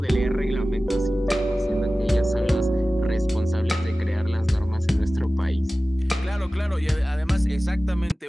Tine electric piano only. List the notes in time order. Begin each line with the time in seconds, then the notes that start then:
0.09 G3 A3 B3 D4 F#4 G4
0.88 D4 B4
1.28 F#4 D5
1.69 G3 A3 D4 F#4
2.09 F#4 D5
2.42 C5
2.49 G3 B3 C#4 E4 F#4 C#5
4.89 G3 C4 E4
7.29 F#3 A3 D4